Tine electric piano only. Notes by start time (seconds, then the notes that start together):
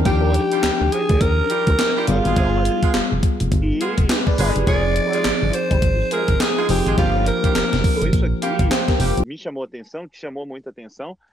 0.06 F3 D4 D#4 G4
2.08 G3 B3 F4 G#4
4.10 G#4 B4
4.28 B4 D5
4.39 G#4 B4
4.56 G4
4.67 F3 C4 D#4 G#4
6.69 F3 C4 D#4 G#4
6.98 F3 A#3 D4 G4
8.43 F5
8.72 C5 G5
8.89 G4 A#4
9.01 G4 G5
9.18 D4 F4